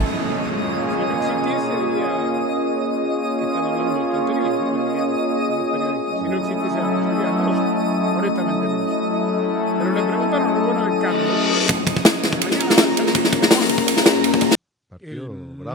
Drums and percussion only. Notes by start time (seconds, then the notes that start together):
11.69 kick, ride
11.87 kick, ride
11.97 kick
12.05 snare, ride
12.23 snare, ride
12.33 kick
12.41 ride
12.51 snare
12.60 ride
12.70 snare
12.78 snare, ride
12.97 ride
13.07 snare
13.15 kick, ride
13.24 snare
13.33 kick, ride
13.42 snare
13.51 snare, open hi-hat
13.60 snare
13.69 ride
13.78 kick
13.88 ride
13.97 snare
14.06 snare, ride
14.24 ride
14.34 kick
14.41 kick, ride
14.51 snare